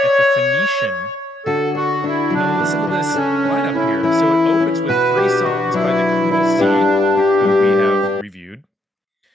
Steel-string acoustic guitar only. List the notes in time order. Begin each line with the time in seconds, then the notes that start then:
1.46 D3 F#4
1.75 D4
2.04 D4
2.30 F#3
2.60 E3
2.87 D3
3.15 C#3 A4
3.45 C#4
3.76 C#4
4.03 E3 C#4
4.60 C#4
4.89 B2 F#4
5.18 D4
5.46 D4
5.74 F#3 D4
6.31 D4
6.58 G2 G3 B3 D4 G4
6.88 D4
7.17 D4
7.44 G3 D4
8.03 D4